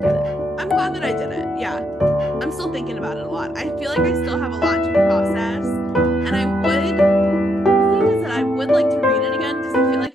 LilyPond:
<<
  \new Staff \with { instrumentName = "Upright piano" } { \time 6/8 \key e \minor \tempo 4. = 60 d''4 fis''8 e''4. | d''2 r4 | b'4 e''8 d''4. | b'4 e''8 d''4 g'8 |
a'4 d''8 c''4 b'8 | }
  \new Staff \with { instrumentName = "Upright piano" } { \time 6/8 \key e \minor d,8 d'8 e'8 a8 e'8 d'8 | d,8 a8 e'8 a8 e'8 d'8 | e,8 b8 e'8 g8 e'8 b8 | e,8 g8 e'8 g8 e'8 b8 |
a,8 c'8 e'8 a8 e'8 c'8 | }
>>